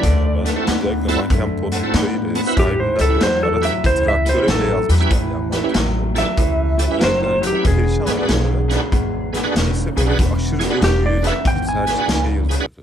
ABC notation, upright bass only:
X:1
M:4/4
L:1/8
Q:"Swing" 1/4=95
K:A
V:1 name="Upright bass" clef=bass
D,,2 D,,2 F,,2 A,,2 | A,,, C,, E,,2 C,,2 A,,, E,, | A,,,2 A,,,2 C,,2 F,,,2 | E,,, G,,, B,,,2 G,,,2 E,,, B,,, |
E,,,2 E,,,2 G,,,2 C,,2 |]